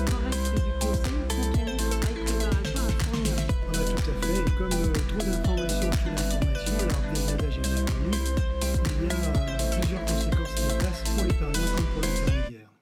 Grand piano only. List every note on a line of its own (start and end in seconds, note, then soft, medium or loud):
0.00 0.29 G3 medium
0.00 0.29 C4 medium
0.00 0.29 E4 medium
0.00 0.29 E5 loud
0.32 0.44 G3 medium
0.32 0.44 C4 medium
0.32 0.44 E4 medium
0.32 0.44 C5 loud
0.81 1.27 G3 medium
0.81 1.27 C4 medium
0.81 1.27 E4 medium
0.81 1.27 C5 loud
1.30 1.48 G3 medium
1.30 1.48 C4 medium
1.30 1.48 E4 medium
1.30 1.48 C5 medium
1.79 2.25 A3 medium
1.79 2.25 C4 medium
1.79 2.25 E4 medium
1.79 2.25 C5 loud
2.27 2.39 A3 medium
2.27 2.39 C4 medium
2.27 2.39 E4 medium
2.27 2.39 C5 loud
2.76 2.87 A3 medium
2.76 2.87 C4 medium
2.76 2.87 E4 medium
2.76 2.87 C5 medium
2.89 2.99 A3 medium
2.89 2.99 C4 medium
2.89 2.99 E4 medium
2.89 2.99 C5 loud
3.25 3.43 A3 medium
3.25 3.43 C4 medium
3.25 3.43 E4 medium
3.25 3.43 C5 medium
3.74 4.20 G3 medium
3.74 4.20 B3 medium
3.74 4.20 E4 medium
3.74 4.20 B4 loud
4.22 4.34 G3 medium
4.22 4.34 B3 medium
4.22 4.34 E4 medium
4.22 4.34 B4 loud
4.71 5.17 G3 loud
4.71 5.17 B3 medium
4.71 5.17 E4 medium
4.71 5.17 B4 loud
5.20 5.38 G3 medium
5.20 5.38 B3 medium
5.20 5.38 E4 medium
5.20 5.38 B4 medium
5.69 6.15 G3 medium
5.69 6.15 B3 medium
5.69 6.15 D4 medium
5.69 6.15 B4 loud
6.18 6.29 G3 medium
6.18 6.29 B3 medium
6.18 6.29 D4 medium
6.18 6.29 B4 loud
6.66 7.12 G3 loud
6.66 7.12 B3 medium
6.66 7.12 D4 medium
6.66 7.12 B4 loud
7.15 7.33 G3 medium
7.15 7.33 B3 medium
7.15 7.33 D4 medium
7.15 7.33 B4 medium
7.64 8.10 G3 medium
7.64 8.10 C4 medium
7.64 8.10 E4 medium
7.64 8.10 C5 loud
8.13 8.24 G3 medium
8.13 8.24 C4 medium
8.13 8.24 E4 medium
8.13 8.24 C5 loud
8.62 9.08 G3 loud
8.62 9.08 C4 medium
8.62 9.08 E4 medium
8.62 9.08 C5 loud
9.10 9.28 G3 medium
9.10 9.28 C4 medium
9.10 9.28 E4 medium
9.10 9.28 C5 medium
9.59 10.05 A3 medium
9.59 10.05 C4 medium
9.59 10.05 E4 medium
9.59 10.05 C5 loud
10.08 10.19 A3 medium
10.08 10.19 C4 medium
10.08 10.19 E4 medium
10.08 10.19 C5 medium
10.57 10.68 A3 medium
10.57 10.68 C4 medium
10.57 10.68 E4 medium
10.57 10.68 C5 medium
10.69 10.80 A3 medium
10.69 10.80 C4 medium
10.69 10.80 E4 medium
10.69 10.80 C5 loud
11.05 11.23 A3 medium
11.05 11.23 C4 medium
11.05 11.23 E4 medium
11.05 11.23 C5 medium
11.54 12.00 G3 medium
11.54 12.00 B3 medium
11.54 12.00 E4 medium
11.54 12.00 B4 loud
12.03 12.14 G3 medium
12.03 12.14 B3 medium
12.03 12.14 E4 medium
12.03 12.14 B4 loud